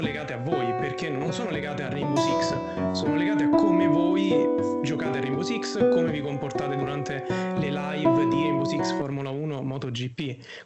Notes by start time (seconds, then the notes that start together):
0.03 D2 C4
0.52 F#4
0.79 D2
1.28 F#3
1.54 D2
2.02 D4
2.16 E4
2.29 E2
2.77 F#2
3.05 G2 D4
3.53 E4
3.81 G2
4.30 B3
4.58 G2
5.05 G4
5.33 G2
5.80 B3
6.07 D2 C4
6.55 F#4
6.82 D2
7.30 F#3
7.57 D2
8.05 E4
8.32 D2
8.79 F#3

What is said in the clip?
legate a voi, perché non sono legate a Rainbow Six, sono legate a come voi giocate a Rainbow Six, come vi comportate durante le live di Rainbow Six Formula 1 MotoGP.